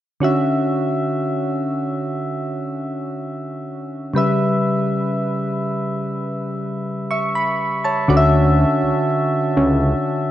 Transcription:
0.20 D3 C#4 F#4 E5
4.14 C#3 G3 B4
4.18 E5
7.11 E5 C#6
7.35 B5
7.84 C#5 A5
8.08 D2 D3 C#4 F#4 D5
8.17 E5
8.83 C#2
9.57 C#2

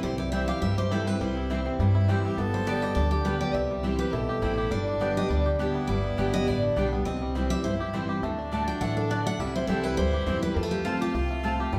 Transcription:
Already playing: C4 E4 G4
0.03 C2 C3 G3 G4 C5
0.18 E4 D5
0.32 E3 G3 C4 E4 C5 E5 G5
0.48 G4 F5
0.62 G2 G3 E5
0.78 G4 C5
0.91 E3 G3 C4 E4 A4 C5 G5
1.07 C4 E4 B4
1.21 C2 C3 G3 E4 C5
1.37 C4
1.50 E3 G3 C4 E4 C5 G5
1.66 C4
1.79 G2 G3 E4
1.95 E4
2.08 E3 G3 C4 E4 G4 C5 G5
2.24 C4 G4
2.37 G1 G2 B3 A4
2.54 G3 C5
2.67 D3 G3 B3 G4 D5 G5
2.82 B3 G4 D#5
2.95 D2 D3 D4 D5
3.11 G4
3.24 D3 G3 B3 G4 B4 D5 G5
3.41 G4 D5
3.54 C2 C3 C4 G4 E5
3.71 G3
3.83 E3 G3 C4 E4 C5 G5
3.99 G4 B4
4.13 B1 B2 E4 A4
4.29 G4
4.42 A1 A2 G3 C4 E4 C5 G5
4.58 G4
4.71 G1 G2 G3 D4 D5
4.88 D4
4.99 D3 G3 B3 G4 D5 G5
5.17 G4 D#5
5.30 D2 D3 G3 D5
5.46 G4
5.59 D3 G3 B3 D4 E4 G4 D5 G5
5.75 B3
5.87 G1 G2 G3 D5
6.04 B3
6.17 G1 D3 G3 B3 D4 G4 D5 G5
6.34 B3 D#5
6.47 A1 D3 G3 D5
6.62 D4
6.76 B1 D3 G3 B3 D4 G4 D5 G5
6.93 B3 G4
7.05 C2 C3 C4 D#5
7.22 G3
7.35 E3 G3 C4 E4 C5 G5
7.50 G4 E5
7.64 G1 G2 E4 C5
7.80 G4
7.93 E3 G3 C4 E4 C5 G5
8.09 G4
8.23 D2 D3 A3 D4
8.39 D4
8.51 D3 A3 D4 F#4 D5 A5
8.68 D4 F#4 G5
8.81 A1 E3 A3 F#5
8.97 D4 A4
9.10 D3 A3 D4 F#4 D5 A5
9.26 A3 F#5
9.39 C2 C3 G3 E4 E5
9.56 E4 C5
9.67 C2 E3 G3 C4 E4 A4 C5 G5
9.83 E4 B4
9.97 D2 G2 G3 C5
10.14 G4
10.26 E2 E3 G3 C4 E4 C5 G5
10.43 G3 B4
10.56 F2 G3 F4 A4
10.63 A3
10.71 G4
10.84 F3 A3 C4 F4 C5 A5
11.01 F4 G4
11.14 C2 C3 F4
11.31 A3
11.43 F3 A3 C4 F4 C5 A5
11.60 G4
11.73 G2 G3 G4

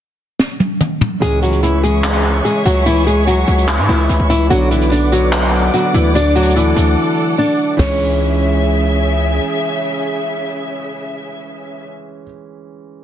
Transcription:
0.39 snare
0.60 high tom
0.81 mid tom
1.01 floor tom
1.20 C#2 C#3 E3 G#3 C#4 G#4 C#5 E5 C#6, closed hi-hat
1.42 F#3 F#4, closed hi-hat
1.53 closed hi-hat
1.63 E3 E4, closed hi-hat
1.83 G#3 G#4, closed hi-hat
2.04 clap, closed hi-hat
2.45 G#3 G#4, closed hi-hat
2.65 C#2 F#3 F#4, closed hi-hat
2.86 E3 E4, closed hi-hat
3.07 G#3 G#4, closed hi-hat
3.27 F#3 F#4, closed hi-hat
3.48 C#2, closed hi-hat
3.58 closed hi-hat
3.68 clap, closed hi-hat
3.79 G#2
3.89 C#2 E3 E4
4.09 C#2, closed hi-hat
4.20 C#2
4.30 E3 E4, closed hi-hat
4.49 B1 D3 F#3 B3 D4 F#4 B4 D5 F#5 D6, closed hi-hat
4.71 E3 E4, closed hi-hat
4.81 closed hi-hat
4.92 D4 D5, closed hi-hat
5.12 F#3 F#4, closed hi-hat
5.32 clap, closed hi-hat
5.73 D3 F#3 B3 D4 F#4, closed hi-hat
5.94 D2 E3 E4, closed hi-hat
6.14 D3 F#3 A3 D4 A4 D5, closed hi-hat
6.35 F#3 F#4, closed hi-hat
6.42 closed hi-hat
6.49 closed hi-hat
6.56 E3 E4, closed hi-hat
6.76 D2, closed hi-hat
7.38 D4 D5
7.77 C#2 C#3 E3 G#3 C#4 G#4 C#5 E5, kick, snare, open hi-hat
7.81 C#4

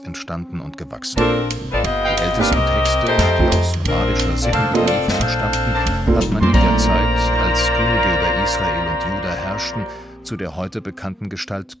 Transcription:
1.16 A#1 F3 A#3 C4 D4 F4 A4 A#4 C5 D5 A5, kick, ride
1.50 hi-hat pedal, ride
1.62 C2
1.71 A1 C4 F4 A4 B4 D5 D#5 F5 A5
1.84 G1 B3 F4 G4 D#5, kick, ride
2.05 B4 D#5 F5 G5
2.17 hi-hat pedal, ride
2.38 A#3 C4 D4 D#4 G4 B4 F5
2.52 C2 C4 G4 A#4 D#5, kick, ride
2.85 hi-hat pedal, ride
3.06 A3 D#4 G4 C5, muted upright bass stroke, ride
3.17 F2 A4 D#5 F5 G5, kick, snare, ride
3.40 A3 C4 D#4 F4 G4, kick
3.52 F2, hi-hat pedal, ride
3.73 ride
3.85 A#1 F3 C4 D4 A#4, kick, ride
4.19 hi-hat pedal, ride
4.42 C4 F4 A4 D5
4.51 F1 D4 A4 A#4 C5 D5 F5 A5, kick, ride
4.73 A#3 C4 D4 F4 A4 D#5, ride
4.87 C4 F4 A4 D5, hi-hat pedal, ride
5.08 F2 C4 F4 A4 D#5, snare
5.20 A#1 D4 A4 C5 F5, kick, ride
5.53 hi-hat pedal, ride
5.74 A#4 C5 D5 A5
5.86 F1, kick, ride
6.07 A#3 C4 D4 F4 A4, kick
6.20 hi-hat pedal, high tom
6.32 high tom
6.41 F2 A#2 A#4 C5 D5 C6, high tom
6.47 A#3
6.53 A#1 C4 F4 A#4 C5 D5 A#5, kick, crash
6.60 D4
6.66 A3
6.75 cymbal swell

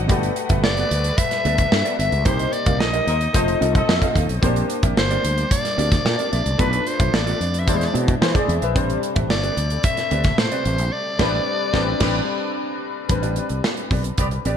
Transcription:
Already playing: F#3 D4 D#4 C5 F#5
0.07 G1 G3 A3 B3 F#4 G4 A4 B4 D5, kick, closed hi-hat
0.23 closed hi-hat
0.35 muted clean electric guitar stroke, closed hi-hat
0.49 G1 B3 F#4 A4 E5, kick, closed hi-hat
0.63 F#1 D5, muted clean electric guitar stroke, snare
0.77 B3 F#4 A4 D5, closed hi-hat
0.91 D2, muted clean electric guitar stroke, closed hi-hat
1.04 muted clean electric guitar stroke, closed hi-hat
1.18 E5, kick, closed hi-hat
1.31 muted clean electric guitar stroke, snare, closed hi-hat
1.45 D2 B3 F#4 A4 D5, closed hi-hat
1.58 muted clean electric guitar stroke, kick, closed hi-hat
1.72 G2, muted clean electric guitar stroke, snare
1.85 B3 F#4 A4 D5, closed hi-hat
1.99 G1 B3 F#4 A4 E5, closed hi-hat
2.12 C#2, muted clean electric guitar stroke, closed hi-hat
2.25 C2 C3 A#3 D#4 G4 A#4 C5 D#5, kick, closed hi-hat
2.39 closed hi-hat
2.53 D5, muted clean electric guitar stroke, closed hi-hat
2.66 C2 D#4 G4 A#4 F5, kick, closed hi-hat
2.79 A#1 D#5, muted clean electric guitar stroke, snare
2.93 D#4 G4 A#4 D#5, closed hi-hat
3.07 D#2 C4 A#4 D#5, muted clean electric guitar stroke, closed hi-hat
3.21 muted clean electric guitar stroke, closed hi-hat
3.33 F1 F3 A3 C4 D#4 F4 A4 C5 D#5, kick, closed hi-hat
3.48 muted clean electric guitar stroke, closed hi-hat
3.61 C2 C4 F4 A4 D#5, closed hi-hat
3.75 C4 A4 D#5, muted clean electric guitar stroke, kick, closed hi-hat
3.89 F2, muted clean electric guitar stroke, snare
4.02 C4 F4 A4 D#5, kick, closed hi-hat
4.16 D#2 C4 F4 A4 F5, kick, closed hi-hat
4.29 B1, muted clean electric guitar stroke, closed hi-hat
4.41 A#1 G3 A#3 C4 D4 G4 A#4 C5 D5, kick, closed hi-hat
4.56 closed hi-hat
4.70 muted clean electric guitar stroke, closed hi-hat
4.83 A#1 C4 G4 A#4 E5, kick, closed hi-hat
4.97 G1 C5, snare
5.11 C4 G4 A#4 D5, closed hi-hat
5.24 D2, muted clean electric guitar stroke, closed hi-hat
5.38 muted clean electric guitar stroke, closed hi-hat
5.51 D5, kick, closed hi-hat
5.65 muted clean electric guitar stroke, snare, closed hi-hat
5.78 D2 C4 G4 A#4 D5, closed hi-hat
5.92 muted clean electric guitar stroke, kick, snare, closed hi-hat
6.05 A#2, muted clean electric guitar stroke, snare
6.18 C4 G4 A#4 D5, closed hi-hat
6.31 A#1 C4 G4 A#4 D5 E5, closed hi-hat
6.45 C2, muted clean electric guitar stroke, closed hi-hat
6.58 B1 A3 B3 D4 F4 A4 B4 D5, kick, closed hi-hat
6.73 closed hi-hat
6.86 C5, muted clean electric guitar stroke, closed hi-hat
6.99 B1 B3 F4 A4 E5, kick, closed hi-hat
7.13 A1 D5, muted clean electric guitar stroke, snare
7.26 B3 F4 A4 D5, closed hi-hat
7.40 F2, muted clean electric guitar stroke, closed hi-hat
7.53 muted clean electric guitar stroke, closed hi-hat
7.59 E5
7.66 E2 E3 G3 G#3 D4 E4 C5 D5, kick, closed hi-hat
7.73 G#3
7.77 C5, muted clean electric guitar stroke
7.81 snare, closed hi-hat
7.86 D5
7.93 B2 C4 E4 G#4 D5, closed hi-hat
8.08 muted clean electric guitar stroke, kick, closed hi-hat
8.22 E3 C5, muted clean electric guitar stroke, snare
8.34 C4 E4 G#4 D5, kick, closed hi-hat
8.47 E2 C4 E4 G#4 E5, closed hi-hat
8.62 A#1 B4 E5, muted clean electric guitar stroke, closed hi-hat
8.75 A1 C3 G3 A3 C4 D4 G4 B4 C5 D5, kick, closed hi-hat
8.90 closed hi-hat
9.02 muted clean electric guitar stroke, closed hi-hat
9.16 A1 C4 G4 B4 E5, kick, closed hi-hat
9.29 G1 D5, muted clean electric guitar stroke, snare
9.43 C4 G4 B4 D5, closed hi-hat
9.57 D2, muted clean electric guitar stroke, closed hi-hat
9.70 muted clean electric guitar stroke, closed hi-hat
9.84 E5, kick, closed hi-hat
9.97 muted clean electric guitar stroke, snare, closed hi-hat
10.11 D2 C4 G4 B4 D5, closed hi-hat
10.24 muted clean electric guitar stroke, kick, snare, closed hi-hat
10.38 A2 C5, muted clean electric guitar stroke, snare
10.52 C4 G4 B4 D5, closed hi-hat
10.65 A1 C4 G4 B4 E5, closed hi-hat
10.78 A#1, muted clean electric guitar stroke, closed hi-hat
10.92 D5
11.19 A1 G3 B3 C4 D4 G4 B4 D5 E5, kick, snare, crash
11.72 A1 G3 B3 C4 D4 G4 B4 D5, kick, snare
12.00 A1 G3 B3 C4 D4 G4 B4 D5, kick, snare, crash
13.08 A1 G3 C4 D4 B4, muted clean electric guitar stroke, kick, closed hi-hat
13.23 C4 G4 B4 D5, closed hi-hat
13.36 C4 G4 B4 D5, closed hi-hat
13.49 C2, muted clean electric guitar stroke, closed hi-hat
13.64 snare
13.77 muted clean electric guitar stroke, closed hi-hat
13.91 B1 C4 G4 B4 D5, kick, open hi-hat
14.04 muted clean electric guitar stroke, closed hi-hat
14.18 C2 B3 G4 D5, muted clean electric guitar stroke, kick, closed hi-hat
14.31 muted clean electric guitar stroke, closed hi-hat
14.45 A1 B3 C4 G4 B4 D5, closed hi-hat

